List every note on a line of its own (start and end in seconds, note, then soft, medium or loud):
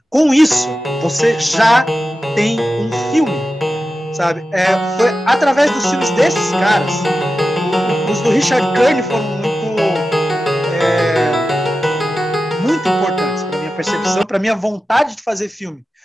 0.51 0.73 B2 medium
0.85 1.07 C#3 medium
1.19 1.41 D#3 medium
1.54 1.75 E3 medium
1.88 2.09 D#3 medium
2.23 2.45 C#3 medium
2.58 2.79 A#2 medium
2.92 3.14 B2 medium
3.27 3.48 C#3 medium
3.61 4.62 D#3 medium
4.65 5.65 F#3 medium
4.65 4.86 F#4 medium
4.99 5.21 G#4 medium
5.33 5.55 A#4 medium
5.67 5.84 G#3 medium
5.67 5.88 B4 medium
5.84 6.01 F#3 medium
6.01 6.18 F3 medium
6.01 6.23 A#4 medium
6.19 6.35 D#3 medium
6.36 6.52 F3 medium
6.36 6.57 G#4 medium
6.53 6.70 F#3 medium
6.71 6.87 C#3 medium
6.71 6.92 F4 medium
6.88 7.04 F3 medium
7.05 7.21 D#3 medium
7.05 7.26 F#4 medium
7.21 7.38 C#3 medium
7.39 7.55 D#3 medium
7.39 7.60 G#4 medium
7.56 7.72 F3 medium
7.73 7.89 F#3 medium
7.73 8.72 A#4 medium
7.89 8.06 D#3 medium
8.08 8.24 C#3 medium
8.25 8.41 D#3 medium
8.42 8.58 F3 medium
8.59 8.75 F#3 medium
8.76 8.97 B2 medium
8.76 9.75 B4 medium
9.10 9.31 C#3 medium
9.44 9.65 D#3 medium
9.78 9.99 E3 medium
9.78 9.94 C#5 medium
9.96 10.12 A#4 medium
10.12 10.33 D#3 medium
10.12 10.28 G#4 medium
10.30 10.46 F#4 medium
10.46 10.67 C#3 medium
10.46 10.62 G#4 medium
10.64 10.80 A#4 medium
10.81 11.02 A#2 loud
10.81 10.97 E4 medium
10.98 11.14 G#4 medium
11.16 11.37 B2 medium
11.16 11.32 F#4 medium
11.33 11.49 E4 medium
11.49 11.70 C#3 medium
11.49 11.65 F#4 medium
11.66 11.82 A#4 medium
11.83 12.83 D#3 medium
11.83 11.99 B4 medium
12.00 12.17 G#4 medium
12.17 12.33 F#4 medium
12.34 12.51 G#4 medium
12.51 12.68 A#4 medium
12.69 12.85 B4 medium
12.85 13.85 F#3 medium
12.85 13.07 F#4 medium
13.18 13.40 G#4 medium
13.53 13.74 A#4 medium
13.87 14.04 G#3 medium
13.87 14.09 B4 medium
14.05 14.22 F#3 medium